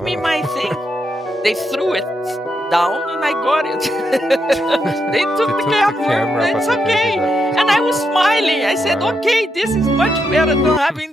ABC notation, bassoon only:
X:1
M:6/8
L:1/8
Q:3/8=101
K:Bm
V:1 name="Bassoon" clef=bass
B,,6 | ^A,,3 B,,3 | E,6 | ^D,3 E,3 |
[K:D] G,6 | G,6 | F,3 G,3 | A,4- A, z |
z6 |]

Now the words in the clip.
wow. me my thing they threw it down and I got it. they took, the, took camera. the, camera. It's okay. and I was smiling. I said, wow. okay, this is much better than having